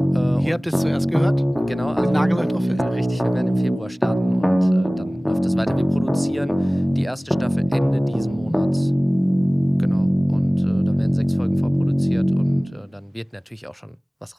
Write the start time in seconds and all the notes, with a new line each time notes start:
Already playing: F#1
0.73 F#1
1.15 C#2
1.56 A#1
1.97 B1
2.38 B1
2.79 B1
3.20 B1
4.02 B1
4.43 F#2
4.85 E1
5.25 F#1
5.67 F#1
6.08 F#1
6.49 F#1
7.31 F#1
7.72 C#2
8.13 E1
8.54 F#1